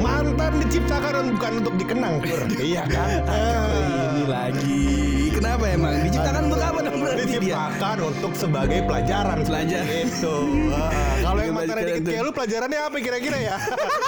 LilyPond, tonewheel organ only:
\new Staff \with { instrumentName = "Tonewheel organ" } { \time 6/8 \key d \minor \tempo 4. = 42 << { <bes' c'''>2. | <d'' c'''>2.~ | <d'' c'''>2. | b''2. | } \\ { f'2. | <f' g'>2.~ | <f' g'>2.~ | <f' g'>2. | } >> }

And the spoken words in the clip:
Mantan diciptakan bukan untuk dikenang, Pur. iya kan? Aduh, ini lagi. Kenapa emang? Diciptakan Aduh, untuk apa dong berarti dia? Diciptakan untuk sebagai pelajaran. Pelajar- seperti Itu. Ah, kalau yang mantannya Pelajaran dikit kayak lu pelajarannya apa kira-kira ya?